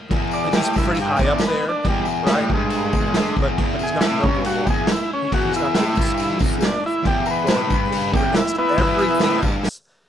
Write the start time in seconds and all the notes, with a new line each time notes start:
0.10 E2, kick, crash
0.31 D5, tambourine
0.53 A2 G4, snare, tambourine, crash
0.73 G2, kick, tambourine
0.77 E4
0.95 tambourine, crash
1.02 G4
1.17 E2, kick, tambourine
1.24 D4
1.38 snare, tambourine, crash
1.47 B3
1.69 D4
1.83 E2, kick, tambourine, crash
1.89 G3
2.05 tambourine
2.27 A2, snare, tambourine, crash
2.33 G3
2.50 G2, kick
2.54 G#3
2.70 tambourine, crash
2.93 E2, kick, tambourine
3.14 D3, snare, tambourine, crash
3.36 E2, kick, tambourine
3.58 E2, kick, crash
3.79 tambourine
3.83 G#4
4.01 A2 E4, snare, tambourine, crash
4.23 G2 C#4, kick
4.45 F#4, tambourine, crash
4.66 E2 G4, kick, tambourine
4.70 G#4
4.87 snare, tambourine, crash
4.92 E4
5.13 C#4
5.32 E2 F#4, kick, crash
5.54 E4, tambourine
5.75 A2, snare, tambourine, crash
5.95 G2, kick, tambourine
6.17 tambourine, crash
6.39 E2, kick, tambourine
6.61 snare, tambourine, crash
6.65 D4
6.86 E4
7.03 E2 G4, kick, crash
7.26 A#4, tambourine
7.31 B4
7.47 A2, snare, tambourine, crash
7.70 G2, kick, tambourine
7.92 tambourine, crash
8.13 E2 G4, kick, tambourine
8.34 E4, snare, tambourine, crash
8.58 B3 E4
8.78 E2, kick, tambourine, crash
8.98 tambourine
9.19 A2, snare, tambourine, crash
9.41 G2, kick, tambourine
9.63 snare, tambourine